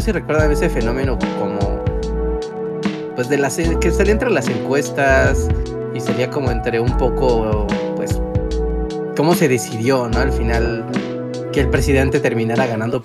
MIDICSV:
0, 0, Header, 1, 6, 480
1, 0, Start_track
1, 0, Tempo, 810811
1, 231, Time_signature, 4, 2, 24, 8
1, 7658, End_track
2, 0, Start_track
2, 0, Title_t, "Vibraphone"
2, 0, Program_c, 0, 11
2, 249, Note_on_c, 0, 69, 96
2, 485, Note_on_c, 0, 73, 99
2, 487, Note_off_c, 0, 69, 0
2, 725, Note_off_c, 0, 73, 0
2, 726, Note_on_c, 0, 71, 99
2, 1115, Note_on_c, 0, 69, 81
2, 1117, Note_off_c, 0, 71, 0
2, 1803, Note_off_c, 0, 69, 0
2, 2167, Note_on_c, 0, 69, 98
2, 2406, Note_off_c, 0, 69, 0
2, 2411, Note_on_c, 0, 73, 108
2, 2625, Note_off_c, 0, 73, 0
2, 2647, Note_on_c, 0, 71, 92
2, 3037, Note_off_c, 0, 71, 0
2, 3038, Note_on_c, 0, 69, 77
2, 3818, Note_off_c, 0, 69, 0
2, 4088, Note_on_c, 0, 69, 92
2, 4325, Note_on_c, 0, 73, 95
2, 4326, Note_off_c, 0, 69, 0
2, 4430, Note_off_c, 0, 73, 0
2, 4565, Note_on_c, 0, 71, 98
2, 4952, Note_on_c, 0, 69, 74
2, 4956, Note_off_c, 0, 71, 0
2, 5641, Note_off_c, 0, 69, 0
2, 6008, Note_on_c, 0, 69, 91
2, 6247, Note_off_c, 0, 69, 0
2, 6247, Note_on_c, 0, 73, 89
2, 6486, Note_off_c, 0, 73, 0
2, 6486, Note_on_c, 0, 71, 88
2, 6875, Note_on_c, 0, 69, 93
2, 6877, Note_off_c, 0, 71, 0
2, 7448, Note_on_c, 0, 73, 94
2, 7457, Note_off_c, 0, 69, 0
2, 7658, Note_off_c, 0, 73, 0
2, 7658, End_track
3, 0, Start_track
3, 0, Title_t, "Tine electric piano"
3, 0, Program_c, 1, 4
3, 0, Control_c, 1, 64, 127
3, 0, Note_on_c, 1, 80, 75
3, 225, Note_on_c, 1, 54, 82
3, 234, Note_on_c, 1, 63, 64
3, 238, Control_c, 1, 64, 0
3, 240, Note_off_c, 1, 80, 0
3, 245, Note_on_c, 1, 80, 67
3, 255, Note_on_c, 1, 69, 87
3, 332, Control_c, 1, 64, 127
3, 637, Note_off_c, 1, 54, 0
3, 641, Note_off_c, 1, 63, 0
3, 647, Note_off_c, 1, 80, 0
3, 652, Note_off_c, 1, 69, 0
3, 701, Note_on_c, 1, 54, 69
3, 711, Note_on_c, 1, 63, 68
3, 721, Note_on_c, 1, 80, 63
3, 732, Note_on_c, 1, 69, 78
3, 1495, Note_off_c, 1, 54, 0
3, 1500, Note_off_c, 1, 63, 0
3, 1505, Note_off_c, 1, 80, 0
3, 1510, Note_off_c, 1, 69, 0
3, 2150, Note_on_c, 1, 47, 73
3, 2159, Control_c, 1, 64, 0
3, 2161, Note_on_c, 1, 59, 69
3, 2172, Note_on_c, 1, 64, 69
3, 2182, Note_on_c, 1, 68, 67
3, 2214, Note_off_c, 1, 68, 0
3, 2221, Note_on_c, 1, 69, 82
3, 2267, Control_c, 1, 64, 127
3, 2559, Note_off_c, 1, 47, 0
3, 2565, Note_off_c, 1, 59, 0
3, 2570, Note_off_c, 1, 64, 0
3, 2595, Note_off_c, 1, 69, 0
3, 2622, Note_on_c, 1, 47, 73
3, 2634, Note_on_c, 1, 59, 60
3, 2644, Note_on_c, 1, 64, 67
3, 2653, Note_on_c, 1, 66, 75
3, 3415, Note_off_c, 1, 47, 0
3, 3421, Note_off_c, 1, 59, 0
3, 3426, Note_off_c, 1, 64, 0
3, 3431, Note_off_c, 1, 66, 0
3, 3590, Note_on_c, 1, 76, 74
3, 3814, Note_off_c, 1, 76, 0
3, 3830, Note_on_c, 1, 78, 71
3, 4054, Note_off_c, 1, 78, 0
3, 4061, Note_on_c, 1, 54, 73
3, 4072, Note_on_c, 1, 63, 65
3, 4079, Control_c, 1, 64, 0
3, 4082, Note_on_c, 1, 80, 70
3, 4094, Note_on_c, 1, 69, 86
3, 4174, Control_c, 1, 64, 127
3, 4475, Note_off_c, 1, 54, 0
3, 4480, Note_off_c, 1, 63, 0
3, 4485, Note_off_c, 1, 80, 0
3, 4491, Note_off_c, 1, 69, 0
3, 4536, Note_on_c, 1, 54, 72
3, 4548, Note_on_c, 1, 63, 69
3, 4558, Note_on_c, 1, 80, 59
3, 4568, Note_on_c, 1, 71, 72
3, 5333, Note_off_c, 1, 54, 0
3, 5338, Note_off_c, 1, 63, 0
3, 5343, Note_off_c, 1, 80, 0
3, 5349, Note_off_c, 1, 71, 0
3, 5983, Note_on_c, 1, 47, 75
3, 5994, Note_on_c, 1, 59, 72
3, 5999, Control_c, 1, 64, 0
3, 6003, Note_on_c, 1, 64, 75
3, 6015, Note_on_c, 1, 69, 77
3, 6100, Control_c, 1, 64, 127
3, 6396, Note_off_c, 1, 47, 0
3, 6401, Note_off_c, 1, 59, 0
3, 6406, Note_off_c, 1, 64, 0
3, 6412, Note_off_c, 1, 69, 0
3, 6449, Note_on_c, 1, 47, 76
3, 6460, Note_on_c, 1, 59, 71
3, 6471, Note_on_c, 1, 63, 54
3, 6481, Note_on_c, 1, 66, 78
3, 6509, Note_on_c, 1, 64, 67
3, 6518, Note_off_c, 1, 63, 0
3, 7249, Note_off_c, 1, 47, 0
3, 7254, Note_off_c, 1, 59, 0
3, 7265, Note_off_c, 1, 66, 0
3, 7279, Note_off_c, 1, 64, 0
3, 7658, End_track
4, 0, Start_track
4, 0, Title_t, "Analog synth pad"
4, 0, Program_c, 2, 89
4, 0, Note_on_c, 2, 57, 76
4, 0, Note_on_c, 2, 59, 70
4, 0, Note_on_c, 2, 64, 78
4, 0, Note_on_c, 2, 66, 88
4, 209, Note_off_c, 2, 66, 0
4, 212, Note_off_c, 2, 59, 0
4, 212, Note_off_c, 2, 64, 0
4, 229, Note_on_c, 2, 54, 74
4, 229, Note_on_c, 2, 66, 89
4, 230, Note_on_c, 2, 51, 81
4, 2131, Note_off_c, 2, 54, 0
4, 2132, Note_off_c, 2, 51, 0
4, 2148, Note_on_c, 2, 64, 77
4, 2149, Note_on_c, 2, 59, 78
4, 4051, Note_off_c, 2, 59, 0
4, 4051, Note_off_c, 2, 64, 0
4, 4070, Note_on_c, 2, 51, 81
4, 4070, Note_on_c, 2, 54, 78
4, 5972, Note_off_c, 2, 51, 0
4, 5972, Note_off_c, 2, 54, 0
4, 5989, Note_on_c, 2, 59, 74
4, 5989, Note_on_c, 2, 64, 80
4, 7658, Note_off_c, 2, 57, 0
4, 7658, Note_off_c, 2, 59, 0
4, 7658, Note_off_c, 2, 64, 0
4, 7658, Note_off_c, 2, 66, 0
4, 7658, End_track
5, 0, Start_track
5, 0, Title_t, "Analog synth bass"
5, 0, Program_c, 3, 38
5, 231, Note_on_c, 3, 30, 114
5, 549, Note_off_c, 3, 30, 0
5, 1105, Note_on_c, 3, 32, 78
5, 1179, Note_off_c, 3, 32, 0
5, 1192, Note_on_c, 3, 33, 89
5, 1389, Note_off_c, 3, 33, 0
5, 2153, Note_on_c, 3, 35, 106
5, 2470, Note_off_c, 3, 35, 0
5, 3016, Note_on_c, 3, 37, 94
5, 3093, Note_off_c, 3, 37, 0
5, 3108, Note_on_c, 3, 39, 97
5, 3307, Note_off_c, 3, 39, 0
5, 4070, Note_on_c, 3, 30, 102
5, 4388, Note_off_c, 3, 30, 0
5, 4944, Note_on_c, 3, 32, 82
5, 5018, Note_off_c, 3, 32, 0
5, 5034, Note_on_c, 3, 33, 98
5, 5230, Note_off_c, 3, 33, 0
5, 5993, Note_on_c, 3, 35, 113
5, 6310, Note_off_c, 3, 35, 0
5, 6859, Note_on_c, 3, 37, 94
5, 6935, Note_off_c, 3, 37, 0
5, 6948, Note_on_c, 3, 39, 100
5, 7147, Note_off_c, 3, 39, 0
5, 7658, End_track
6, 0, Start_track
6, 0, Title_t, "Drums"
6, 230, Note_on_c, 9, 36, 120
6, 235, Note_on_c, 9, 42, 91
6, 289, Note_off_c, 9, 36, 0
6, 295, Note_off_c, 9, 42, 0
6, 478, Note_on_c, 9, 42, 77
6, 537, Note_off_c, 9, 42, 0
6, 615, Note_on_c, 9, 36, 89
6, 674, Note_off_c, 9, 36, 0
6, 714, Note_on_c, 9, 42, 90
6, 729, Note_on_c, 9, 38, 108
6, 773, Note_off_c, 9, 42, 0
6, 788, Note_off_c, 9, 38, 0
6, 952, Note_on_c, 9, 42, 75
6, 960, Note_on_c, 9, 36, 87
6, 1011, Note_off_c, 9, 42, 0
6, 1019, Note_off_c, 9, 36, 0
6, 1105, Note_on_c, 9, 36, 92
6, 1164, Note_off_c, 9, 36, 0
6, 1200, Note_on_c, 9, 42, 79
6, 1259, Note_off_c, 9, 42, 0
6, 1433, Note_on_c, 9, 42, 60
6, 1492, Note_off_c, 9, 42, 0
6, 1676, Note_on_c, 9, 42, 81
6, 1689, Note_on_c, 9, 38, 118
6, 1735, Note_off_c, 9, 42, 0
6, 1748, Note_off_c, 9, 38, 0
6, 1915, Note_on_c, 9, 42, 59
6, 1974, Note_off_c, 9, 42, 0
6, 2156, Note_on_c, 9, 42, 91
6, 2216, Note_off_c, 9, 42, 0
6, 2399, Note_on_c, 9, 42, 80
6, 2458, Note_off_c, 9, 42, 0
6, 2633, Note_on_c, 9, 42, 97
6, 2648, Note_on_c, 9, 38, 120
6, 2692, Note_off_c, 9, 42, 0
6, 2708, Note_off_c, 9, 38, 0
6, 2872, Note_on_c, 9, 42, 75
6, 2931, Note_off_c, 9, 42, 0
6, 3108, Note_on_c, 9, 36, 106
6, 3119, Note_on_c, 9, 42, 73
6, 3167, Note_off_c, 9, 36, 0
6, 3178, Note_off_c, 9, 42, 0
6, 3257, Note_on_c, 9, 36, 95
6, 3316, Note_off_c, 9, 36, 0
6, 3350, Note_on_c, 9, 42, 64
6, 3409, Note_off_c, 9, 42, 0
6, 3590, Note_on_c, 9, 42, 76
6, 3603, Note_on_c, 9, 38, 123
6, 3649, Note_off_c, 9, 42, 0
6, 3662, Note_off_c, 9, 38, 0
6, 3829, Note_on_c, 9, 36, 85
6, 3830, Note_on_c, 9, 42, 62
6, 3888, Note_off_c, 9, 36, 0
6, 3889, Note_off_c, 9, 42, 0
6, 4069, Note_on_c, 9, 36, 114
6, 4073, Note_on_c, 9, 42, 85
6, 4128, Note_off_c, 9, 36, 0
6, 4132, Note_off_c, 9, 42, 0
6, 4316, Note_on_c, 9, 42, 73
6, 4375, Note_off_c, 9, 42, 0
6, 4454, Note_on_c, 9, 36, 93
6, 4513, Note_off_c, 9, 36, 0
6, 4552, Note_on_c, 9, 42, 90
6, 4567, Note_on_c, 9, 38, 111
6, 4612, Note_off_c, 9, 42, 0
6, 4627, Note_off_c, 9, 38, 0
6, 4792, Note_on_c, 9, 42, 76
6, 4800, Note_on_c, 9, 36, 91
6, 4852, Note_off_c, 9, 42, 0
6, 4859, Note_off_c, 9, 36, 0
6, 4944, Note_on_c, 9, 36, 92
6, 5003, Note_off_c, 9, 36, 0
6, 5039, Note_on_c, 9, 42, 74
6, 5099, Note_off_c, 9, 42, 0
6, 5270, Note_on_c, 9, 42, 60
6, 5330, Note_off_c, 9, 42, 0
6, 5511, Note_on_c, 9, 42, 82
6, 5524, Note_on_c, 9, 38, 115
6, 5570, Note_off_c, 9, 42, 0
6, 5583, Note_off_c, 9, 38, 0
6, 5752, Note_on_c, 9, 42, 59
6, 5811, Note_off_c, 9, 42, 0
6, 5996, Note_on_c, 9, 42, 94
6, 6055, Note_off_c, 9, 42, 0
6, 6237, Note_on_c, 9, 42, 77
6, 6296, Note_off_c, 9, 42, 0
6, 6474, Note_on_c, 9, 42, 89
6, 6489, Note_on_c, 9, 38, 111
6, 6533, Note_off_c, 9, 42, 0
6, 6548, Note_off_c, 9, 38, 0
6, 6713, Note_on_c, 9, 42, 73
6, 6772, Note_off_c, 9, 42, 0
6, 6948, Note_on_c, 9, 36, 101
6, 6959, Note_on_c, 9, 42, 77
6, 7007, Note_off_c, 9, 36, 0
6, 7018, Note_off_c, 9, 42, 0
6, 7192, Note_on_c, 9, 42, 60
6, 7251, Note_off_c, 9, 42, 0
6, 7432, Note_on_c, 9, 42, 78
6, 7445, Note_on_c, 9, 38, 118
6, 7491, Note_off_c, 9, 42, 0
6, 7505, Note_off_c, 9, 38, 0
6, 7658, End_track
0, 0, End_of_file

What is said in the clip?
si recuerdan ese fenómeno como, pues de las, que salía entre las encuestas y salía como entre un poco, pues, cómo se decidió, ¿no? Al final que el presidente terminara ganando